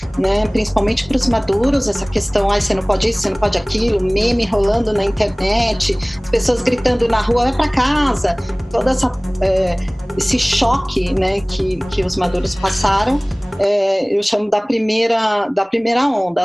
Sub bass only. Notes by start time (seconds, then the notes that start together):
0.14 F#1
0.24 F#1
0.35 F#1
0.67 F#1
0.78 F#1
0.99 F#1
1.10 F#1
1.21 F#1
1.42 F#1
1.64 F#1
1.85 F#1
1.95 F#1
2.06 F#1
2.38 F#1
2.49 F#1
2.71 F#1
2.81 F#1
2.92 F#1
3.13 F#1
3.35 F#1
3.56 F#1
3.67 F#1
3.78 F#1
4.10 F#1
4.21 F#1
4.42 F#1
4.52 F#1
4.64 F#1
4.85 F#1
5.06 F#1
5.28 F#1
5.38 F#1
5.49 F#1
5.81 F#1
5.92 F#1
6.14 F#1
6.24 F#1
6.35 F#1
6.56 F#1
6.78 F#1
6.99 F#1
7.09 F#1
7.21 F#1
7.52 F#1
7.63 F#1
7.85 F#1
7.95 F#1
8.06 F#1
8.28 F#1
8.49 F#1
8.71 F#1
8.81 F#1
8.92 F#1
9.24 F#1
9.35 F#1
9.56 F#1
9.67 F#1
9.78 F#1
9.99 F#1
10.21 F#1
10.42 F#1
10.52 F#1
10.63 F#1
10.95 F#1
11.06 F#1
11.28 F#1
11.38 F#1
11.49 F#1
11.71 F#1
11.92 F#1
12.14 F#1
12.24 F#1
12.35 F#1
12.67 F#1
12.78 F#1
12.99 F#1
13.10 F#1
13.21 F#1
13.42 F#1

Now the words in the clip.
né? Principalmente para os maduros, essa questão, ah, você não pode isso, você não pode aquilo, meme rolando na internet, as pessoas gritando na rua, vai para casa, toda essa é, esse choque, né? Que que os maduros passaram é, eu chamo da primeira, da primeira onda.